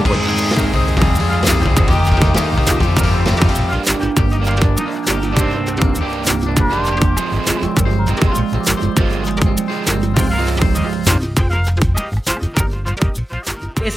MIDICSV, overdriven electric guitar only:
0, 0, Header, 1, 2, 480
1, 0, Start_track
1, 0, Tempo, 459770
1, 49, Time_signature, 4, 2, 24, 8
1, 11671, End_track
2, 0, Start_track
2, 0, Title_t, "Overdriven electric guitar"
2, 0, Program_c, 0, 29
2, 48, Note_on_c, 0, 51, 97
2, 52, Note_on_c, 0, 56, 101
2, 62, Note_on_c, 0, 60, 112
2, 64, Note_on_c, 0, 68, 114
2, 279, Note_off_c, 0, 51, 0
2, 281, Note_off_c, 0, 56, 0
2, 286, Note_off_c, 0, 60, 0
2, 291, Note_off_c, 0, 68, 0
2, 292, Note_on_c, 0, 51, 91
2, 293, Note_on_c, 0, 56, 85
2, 299, Note_on_c, 0, 60, 88
2, 303, Note_on_c, 0, 68, 93
2, 512, Note_off_c, 0, 51, 0
2, 522, Note_off_c, 0, 56, 0
2, 524, Note_on_c, 0, 51, 82
2, 527, Note_off_c, 0, 60, 0
2, 532, Note_off_c, 0, 68, 0
2, 535, Note_on_c, 0, 56, 94
2, 540, Note_on_c, 0, 60, 81
2, 544, Note_on_c, 0, 68, 84
2, 767, Note_off_c, 0, 51, 0
2, 775, Note_off_c, 0, 56, 0
2, 778, Note_off_c, 0, 60, 0
2, 780, Note_off_c, 0, 68, 0
2, 780, Note_on_c, 0, 51, 79
2, 788, Note_on_c, 0, 56, 87
2, 791, Note_on_c, 0, 60, 85
2, 792, Note_on_c, 0, 68, 94
2, 999, Note_off_c, 0, 51, 0
2, 1003, Note_off_c, 0, 56, 0
2, 1005, Note_off_c, 0, 60, 0
2, 1005, Note_off_c, 0, 68, 0
2, 1010, Note_on_c, 0, 53, 100
2, 1014, Note_on_c, 0, 56, 105
2, 1021, Note_on_c, 0, 60, 97
2, 1027, Note_on_c, 0, 68, 114
2, 1245, Note_off_c, 0, 53, 0
2, 1249, Note_off_c, 0, 56, 0
2, 1256, Note_off_c, 0, 60, 0
2, 1256, Note_off_c, 0, 68, 0
2, 1257, Note_on_c, 0, 53, 93
2, 1261, Note_on_c, 0, 56, 93
2, 1269, Note_on_c, 0, 60, 93
2, 1269, Note_on_c, 0, 68, 92
2, 1486, Note_off_c, 0, 53, 0
2, 1491, Note_off_c, 0, 56, 0
2, 1493, Note_off_c, 0, 60, 0
2, 1499, Note_on_c, 0, 53, 82
2, 1501, Note_off_c, 0, 68, 0
2, 1504, Note_on_c, 0, 56, 90
2, 1506, Note_on_c, 0, 60, 90
2, 1514, Note_on_c, 0, 68, 94
2, 1726, Note_off_c, 0, 53, 0
2, 1732, Note_off_c, 0, 56, 0
2, 1732, Note_off_c, 0, 60, 0
2, 1739, Note_on_c, 0, 53, 78
2, 1741, Note_off_c, 0, 68, 0
2, 1744, Note_on_c, 0, 56, 92
2, 1744, Note_on_c, 0, 60, 96
2, 1754, Note_on_c, 0, 68, 95
2, 1958, Note_off_c, 0, 53, 0
2, 1961, Note_off_c, 0, 56, 0
2, 1961, Note_off_c, 0, 60, 0
2, 1966, Note_off_c, 0, 68, 0
2, 1980, Note_on_c, 0, 58, 91
2, 1985, Note_on_c, 0, 63, 105
2, 1994, Note_on_c, 0, 67, 99
2, 2203, Note_off_c, 0, 58, 0
2, 2210, Note_off_c, 0, 63, 0
2, 2216, Note_off_c, 0, 67, 0
2, 2216, Note_on_c, 0, 58, 85
2, 2222, Note_on_c, 0, 63, 84
2, 2229, Note_on_c, 0, 67, 89
2, 2441, Note_off_c, 0, 58, 0
2, 2451, Note_off_c, 0, 63, 0
2, 2454, Note_on_c, 0, 58, 85
2, 2457, Note_off_c, 0, 67, 0
2, 2464, Note_on_c, 0, 63, 82
2, 2469, Note_on_c, 0, 67, 95
2, 2681, Note_off_c, 0, 58, 0
2, 2689, Note_off_c, 0, 63, 0
2, 2693, Note_on_c, 0, 58, 80
2, 2695, Note_off_c, 0, 67, 0
2, 2702, Note_on_c, 0, 63, 89
2, 2708, Note_on_c, 0, 67, 89
2, 2915, Note_off_c, 0, 58, 0
2, 2919, Note_off_c, 0, 63, 0
2, 2922, Note_off_c, 0, 67, 0
2, 2929, Note_on_c, 0, 53, 87
2, 2937, Note_on_c, 0, 60, 88
2, 2942, Note_on_c, 0, 65, 113
2, 2945, Note_on_c, 0, 67, 104
2, 3164, Note_off_c, 0, 53, 0
2, 3169, Note_off_c, 0, 60, 0
2, 3172, Note_off_c, 0, 65, 0
2, 3177, Note_on_c, 0, 53, 81
2, 3178, Note_off_c, 0, 67, 0
2, 3181, Note_on_c, 0, 60, 95
2, 3184, Note_on_c, 0, 65, 97
2, 3191, Note_on_c, 0, 67, 94
2, 3391, Note_off_c, 0, 53, 0
2, 3397, Note_off_c, 0, 60, 0
2, 3404, Note_on_c, 0, 53, 80
2, 3405, Note_off_c, 0, 67, 0
2, 3407, Note_off_c, 0, 65, 0
2, 3410, Note_on_c, 0, 60, 88
2, 3418, Note_on_c, 0, 67, 89
2, 3419, Note_on_c, 0, 65, 84
2, 3631, Note_off_c, 0, 53, 0
2, 3640, Note_off_c, 0, 60, 0
2, 3642, Note_off_c, 0, 65, 0
2, 3644, Note_on_c, 0, 53, 88
2, 3645, Note_off_c, 0, 67, 0
2, 3653, Note_on_c, 0, 60, 92
2, 3654, Note_on_c, 0, 65, 86
2, 3658, Note_on_c, 0, 67, 92
2, 3870, Note_off_c, 0, 53, 0
2, 3874, Note_off_c, 0, 60, 0
2, 3875, Note_off_c, 0, 65, 0
2, 3877, Note_off_c, 0, 67, 0
2, 3888, Note_on_c, 0, 58, 80
2, 3893, Note_on_c, 0, 62, 90
2, 3899, Note_on_c, 0, 67, 98
2, 4112, Note_off_c, 0, 58, 0
2, 4114, Note_off_c, 0, 62, 0
2, 4118, Note_off_c, 0, 67, 0
2, 4132, Note_on_c, 0, 58, 63
2, 4134, Note_on_c, 0, 62, 76
2, 4344, Note_off_c, 0, 58, 0
2, 4346, Note_off_c, 0, 62, 0
2, 4375, Note_on_c, 0, 58, 59
2, 4378, Note_on_c, 0, 62, 74
2, 4586, Note_off_c, 0, 58, 0
2, 4587, Note_off_c, 0, 62, 0
2, 4609, Note_on_c, 0, 58, 81
2, 4619, Note_on_c, 0, 62, 85
2, 4626, Note_on_c, 0, 67, 77
2, 4833, Note_off_c, 0, 58, 0
2, 4838, Note_off_c, 0, 62, 0
2, 4841, Note_off_c, 0, 67, 0
2, 4845, Note_on_c, 0, 58, 75
2, 4849, Note_on_c, 0, 62, 78
2, 5061, Note_off_c, 0, 58, 0
2, 5063, Note_off_c, 0, 62, 0
2, 5086, Note_on_c, 0, 58, 60
2, 5093, Note_on_c, 0, 62, 79
2, 5302, Note_off_c, 0, 58, 0
2, 5305, Note_off_c, 0, 62, 0
2, 5321, Note_on_c, 0, 58, 69
2, 5326, Note_on_c, 0, 62, 81
2, 5539, Note_off_c, 0, 58, 0
2, 5542, Note_off_c, 0, 62, 0
2, 5558, Note_on_c, 0, 58, 86
2, 5564, Note_on_c, 0, 62, 95
2, 5573, Note_on_c, 0, 67, 93
2, 5781, Note_off_c, 0, 58, 0
2, 5787, Note_off_c, 0, 62, 0
2, 5794, Note_on_c, 0, 58, 66
2, 5795, Note_off_c, 0, 67, 0
2, 5800, Note_on_c, 0, 62, 75
2, 6016, Note_off_c, 0, 58, 0
2, 6019, Note_off_c, 0, 62, 0
2, 6044, Note_on_c, 0, 58, 66
2, 6045, Note_on_c, 0, 62, 72
2, 6261, Note_off_c, 0, 58, 0
2, 6261, Note_off_c, 0, 62, 0
2, 6281, Note_on_c, 0, 58, 84
2, 6287, Note_on_c, 0, 62, 83
2, 6291, Note_on_c, 0, 67, 86
2, 6509, Note_off_c, 0, 58, 0
2, 6512, Note_off_c, 0, 62, 0
2, 6514, Note_off_c, 0, 67, 0
2, 6523, Note_on_c, 0, 58, 61
2, 6529, Note_on_c, 0, 62, 70
2, 6740, Note_off_c, 0, 58, 0
2, 6743, Note_off_c, 0, 62, 0
2, 6764, Note_on_c, 0, 58, 73
2, 6769, Note_on_c, 0, 62, 79
2, 6981, Note_off_c, 0, 58, 0
2, 6983, Note_off_c, 0, 62, 0
2, 7001, Note_on_c, 0, 58, 88
2, 7009, Note_on_c, 0, 62, 82
2, 7016, Note_on_c, 0, 67, 96
2, 7229, Note_off_c, 0, 58, 0
2, 7233, Note_off_c, 0, 62, 0
2, 7236, Note_off_c, 0, 67, 0
2, 7248, Note_on_c, 0, 58, 66
2, 7256, Note_on_c, 0, 62, 71
2, 7463, Note_off_c, 0, 58, 0
2, 7467, Note_off_c, 0, 62, 0
2, 7484, Note_on_c, 0, 53, 93
2, 7491, Note_on_c, 0, 56, 86
2, 7497, Note_on_c, 0, 60, 86
2, 7711, Note_off_c, 0, 53, 0
2, 7714, Note_off_c, 0, 56, 0
2, 7717, Note_off_c, 0, 60, 0
2, 7725, Note_on_c, 0, 53, 78
2, 7733, Note_on_c, 0, 56, 85
2, 7737, Note_on_c, 0, 60, 94
2, 7951, Note_off_c, 0, 53, 0
2, 7955, Note_off_c, 0, 56, 0
2, 7957, Note_off_c, 0, 60, 0
2, 7976, Note_on_c, 0, 53, 73
2, 7980, Note_on_c, 0, 56, 68
2, 8187, Note_off_c, 0, 53, 0
2, 8189, Note_off_c, 0, 56, 0
2, 8211, Note_on_c, 0, 53, 62
2, 8214, Note_on_c, 0, 56, 77
2, 8424, Note_off_c, 0, 53, 0
2, 8426, Note_off_c, 0, 56, 0
2, 8446, Note_on_c, 0, 53, 78
2, 8456, Note_on_c, 0, 56, 87
2, 8459, Note_on_c, 0, 60, 85
2, 8671, Note_off_c, 0, 53, 0
2, 8676, Note_off_c, 0, 56, 0
2, 8678, Note_off_c, 0, 60, 0
2, 8690, Note_on_c, 0, 53, 70
2, 8697, Note_on_c, 0, 56, 75
2, 8904, Note_off_c, 0, 53, 0
2, 8908, Note_off_c, 0, 56, 0
2, 8918, Note_on_c, 0, 53, 67
2, 8926, Note_on_c, 0, 56, 75
2, 9138, Note_off_c, 0, 53, 0
2, 9142, Note_off_c, 0, 56, 0
2, 9163, Note_on_c, 0, 53, 67
2, 9169, Note_on_c, 0, 56, 78
2, 9381, Note_off_c, 0, 53, 0
2, 9384, Note_off_c, 0, 56, 0
2, 9392, Note_on_c, 0, 53, 89
2, 9396, Note_on_c, 0, 56, 98
2, 9404, Note_on_c, 0, 60, 82
2, 9625, Note_off_c, 0, 53, 0
2, 9627, Note_off_c, 0, 56, 0
2, 9631, Note_off_c, 0, 60, 0
2, 9636, Note_on_c, 0, 53, 73
2, 9642, Note_on_c, 0, 56, 75
2, 9857, Note_off_c, 0, 53, 0
2, 9860, Note_off_c, 0, 56, 0
2, 9883, Note_on_c, 0, 53, 65
2, 9888, Note_on_c, 0, 56, 75
2, 10101, Note_off_c, 0, 53, 0
2, 10103, Note_off_c, 0, 56, 0
2, 10121, Note_on_c, 0, 53, 84
2, 10125, Note_on_c, 0, 56, 82
2, 10132, Note_on_c, 0, 60, 102
2, 10349, Note_off_c, 0, 53, 0
2, 10352, Note_off_c, 0, 56, 0
2, 10355, Note_off_c, 0, 60, 0
2, 10369, Note_on_c, 0, 53, 62
2, 10373, Note_on_c, 0, 56, 74
2, 10584, Note_off_c, 0, 53, 0
2, 10586, Note_off_c, 0, 56, 0
2, 10607, Note_on_c, 0, 53, 75
2, 10611, Note_on_c, 0, 56, 77
2, 10823, Note_off_c, 0, 53, 0
2, 10825, Note_off_c, 0, 56, 0
2, 10842, Note_on_c, 0, 53, 91
2, 10848, Note_on_c, 0, 56, 91
2, 10852, Note_on_c, 0, 60, 91
2, 11070, Note_off_c, 0, 53, 0
2, 11073, Note_off_c, 0, 56, 0
2, 11076, Note_off_c, 0, 60, 0
2, 11093, Note_on_c, 0, 53, 75
2, 11096, Note_on_c, 0, 56, 86
2, 11307, Note_off_c, 0, 53, 0
2, 11308, Note_off_c, 0, 56, 0
2, 11322, Note_on_c, 0, 53, 67
2, 11328, Note_on_c, 0, 56, 76
2, 11541, Note_off_c, 0, 53, 0
2, 11544, Note_off_c, 0, 56, 0
2, 11560, Note_on_c, 0, 53, 78
2, 11573, Note_on_c, 0, 58, 90
2, 11574, Note_on_c, 0, 62, 102
2, 11671, Note_off_c, 0, 53, 0
2, 11671, Note_off_c, 0, 58, 0
2, 11671, Note_off_c, 0, 62, 0
2, 11671, End_track
0, 0, End_of_file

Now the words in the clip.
importante. Es